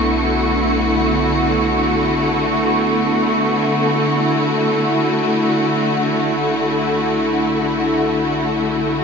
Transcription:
Already playing: analog synth bass B1, string section D3 A3 E4 F#4, synth drone B3, synth texture C#6
3.79 analog synth bass B1

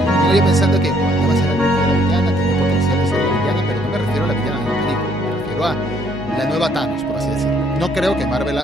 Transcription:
0.06 double bass section F#1, cello section F#2, harp F#2, felt piano F#2, viola section A#3, french horn section C#4 A#4, violin section A#4 A#5, clarinet A#4, oboe C#5, flute section A#5
0.24 felt piano A#3, viola section C#4, violin section C#5 F#5
0.44 harp A#3, viola section A#3, violin section A#4 A#5, felt piano A#4
0.62 viola section C#4, violin section C#5 F#5, felt piano C#5
0.80 double bass section F#1, cello section F#2, viola section A#3, harp B3, violin section A#4 A#5, felt piano B4
0.99 viola section C#4, violin section C#5 F#5, felt piano C#5
1.18 harp A#3, viola section A#3, violin section A#4 A#5, felt piano A#4
1.37 viola section C#4, violin section C#5 F#5
1.57 double bass section F#1, cello section F#2, felt piano C#3, harp C#3, viola section A#3, violin section A#4 A#5, clarinet A#4, oboe C#5, flute section A#5
1.77 felt piano A#3, viola section C#4, violin section C#5 F#5
1.95 viola section A#3, harp A#3, felt piano A#4, violin section A#4 A#5
2.15 viola section C#4, felt piano C#5, violin section C#5 F#5
2.33 double bass section F#1, cello section F#2, viola section A#3, harp B3, violin section A#4 A#5, felt piano B4
2.52 viola section C#4, violin section C#5 F#5, felt piano C#5
2.71 viola section A#3, harp A#3, violin section A#4 A#5, felt piano A#4
2.91 felt piano A#3, viola section C#4, violin section C#5 F#5
3.09 double bass section G#1, cello section G#2, felt piano G#2, harp G#2, french horn section B2 F#3, clarinet F#4, viola section G#4, violin section B4 F#5, oboe D#5, flute section B5
3.29 felt piano G#3, viola section F#4, violin section G#4 D#5
3.49 harp G#3, felt piano F#4, viola section G#4, violin section B4 F#5
3.69 viola section F#4, violin section G#4 D#5, felt piano B4
3.87 double bass section G#1, cello section G#2, harp A#3, viola section G#4, felt piano A#4, violin section B4 F#5
4.08 felt piano B3, viola section F#4, violin section G#4 D#5
4.26 harp G#3, felt piano F#4, viola section G#4, violin section B4 F#5
4.46 felt piano G#3, viola section F#4, violin section G#4 D#5
4.65 double bass section G#1, cello section G#2, felt piano D#3, harp D#3, clarinet F#4, viola section G#4, violin section B4 F#5, oboe D#5, flute section B5
4.85 felt piano G#3, viola section F#4, violin section G#4 D#5
5.04 harp G#3, felt piano F#4, viola section G#4, violin section B4 F#5
5.24 viola section F#4, violin section G#4 D#5, felt piano B4
5.44 double bass section G#1, cello section G#2, harp A#3, viola section G#4, felt piano A#4, violin section B4 F#5
5.64 felt piano B3, viola section F#4, violin section G#4 D#5
5.85 harp G#3, felt piano F#4, viola section G#4, violin section B4 F#5
6.06 felt piano G#3, viola section F#4, violin section G#4 D#5
6.26 felt piano C#2, double bass section C#2, harp C#3, cello section C#3, french horn section E3 D#5, viola section D#4, clarinet E4, violin section G#4 E5, oboe D#5, flute section G#5
6.49 felt piano G#3, violin section D#4 D#5, viola section E4
6.70 harp G#3, viola section D#4, felt piano E4, violin section G#4 E5
6.91 violin section D#4 D#5, viola section E4, felt piano D#5
7.13 double bass section C#2, cello section C#3, harp A#3, viola section D#4, violin section G#4 E5, felt piano C#5
7.34 violin section D#4 D#5, viola section E4, felt piano D#5
7.54 harp G#3, viola section D#4, felt piano E4, violin section G#4 E5
7.76 felt piano G#3, violin section D#4 D#5, viola section E4
7.96 double bass section C#2, felt piano G#2, cello section C#3, harp C#4, viola section D#4, clarinet E4, violin section G#4 E5, oboe D#5, flute section G#5
8.17 felt piano G#3, violin section D#4 D#5, viola section E4
8.38 harp G#3, viola section D#4, felt piano E4, violin section G#4 E5

